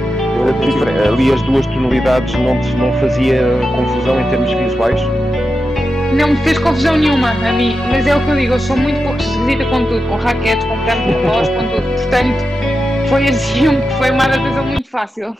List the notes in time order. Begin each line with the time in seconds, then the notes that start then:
Already playing: A1 C#3 E3 G3 A3 C#4 E4 A4
0.19 G4
0.62 E4
1.04 A1 E4
1.90 A1 C#4
2.33 B1 D3 F#3 A3 B3 D4 F#4
2.77 D4 D5
3.22 C#5
3.62 A4 B4
4.05 F#4 D5
4.48 F#4 C#5
4.91 A1
5.33 E1 D4 B4
5.76 F#1 F#3 A#3 C#4 A#4 C#5
6.19 C#4
7.05 A#4
7.48 F#4
7.90 F#1 F#4
8.76 F#1 D4
9.20 E1 F#3 B3 E4 A4
9.62 E4
10.48 A4
10.90 F#4 B4
11.33 F#4 C#5
11.77 F#1 B4
12.19 G1 D4
12.61 A1 C#3 E3 G3 A3 C#4 C#5
13.04 C#4
13.90 G4
14.33 E4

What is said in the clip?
Eu, eu tive... Ali as duas tonalidades não, te, não fazia confusão em termos visuais? Não me fez confusão nenhuma a mim, mas é o que eu digo, eu sou muito pouco esquisita com tudo, com raquetes, com campo, com bolas, com tudo. Portanto, foi assim, foi uma adaptação muito fácil.